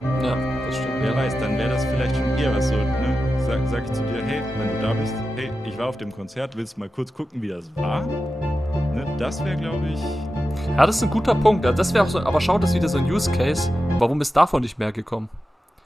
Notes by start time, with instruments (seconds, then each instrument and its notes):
0.02 double bass section C2, cello section C3, analog synth bass C3, viola section C4, celesta D4 D6, glass harmonica G4 C5 D6, violin section D5 G5 C7 C#7, clarinet D#5
0.37 analog synth bass C4
0.69 analog synth bass C3
1.01 analog synth bass C3
1.33 analog synth bass C3, clarinet D5
1.65 analog synth bass C3
1.97 analog synth bass C3, clarinet C5
2.29 analog synth bass C4
2.60 analog synth bass C3
2.92 analog synth bass C3, clarinet A#4
3.25 analog synth bass C3, celesta C5
3.58 analog synth bass C3
3.89 double bass section A1, cello section A2, analog synth bass A2, viola section C4, clarinet A4, glass harmonica A4 C5 E5, violin section E5 G5
4.22 analog synth bass A3
4.54 analog synth bass A2
4.87 analog synth bass A2
5.18 analog synth bass A2, clarinet F#4
5.51 analog synth bass A2
7.76 cello section D2, double bass section D2, analog synth bass D3, viola section F4, glass harmonica A4 D5 F5, celesta C5, violin section D5 A5
8.09 analog synth bass D4, viola section F4, violin section D5 A5
8.41 double bass section D2, cello section D2, analog synth bass D3, viola section F4, violin section D5 A5
8.74 analog synth bass D3, viola section F4, violin section D5 A5
9.05 double bass section D2, cello section D2, analog synth bass D3, viola section F4, violin section D5 A5
9.38 analog synth bass D3, viola section F4, violin section D5 A5
9.70 double bass section D2, cello section D2, analog synth bass D3, viola section F4, violin section D5 A5
10.01 analog synth bass D4, viola section F4, violin section D5 A5, celesta F5
10.35 cello section D2, double bass section D2, analog synth bass D3, viola section F4, violin section D5 A5
10.67 analog synth bass D3, viola section F4, violin section D5 A5
11.00 double bass section D2, cello section D2, analog synth bass D3, viola section F4, violin section D5 A5
11.31 analog synth bass D3, viola section F4, violin section D5 A5
11.64 double bass section F1, analog synth bass F2, cello section F2, viola section F4, glass harmonica G#4 C5 F5, violin section C5 G#5
11.96 analog synth bass F3, viola section F4, violin section C5 G#5
12.28 double bass section F1, analog synth bass F2, cello section F2, viola section F4, violin section C5 G#5
12.61 analog synth bass F2, viola section F4, celesta C5, violin section C5 G#5
12.93 double bass section F1, analog synth bass F2, cello section F2, viola section F4, violin section C5 G#5
13.25 analog synth bass F2, viola section F4, violin section C5 G#5
13.57 double bass section F1, analog synth bass F2, cello section F2, viola section F4, violin section C5 G#5
13.89 analog synth bass F3, viola section F4, violin section C5 G#5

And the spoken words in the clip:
ja, das stimmt. Wer ja. weiß, dann wäre das vielleicht schon eher was so, ne? Sag, sag, ich zu dir, hey, wenn du da bist, hey, ich war auf dem Konzert, willst du mal kurz gucken, wie das war? Ne? Das wäre, glaube ich, ja, das ist ein guter Punkt. Das wäre auch so, aber schaut, das wieder so ein Use Case. Warum ist davon nicht mehr gekommen?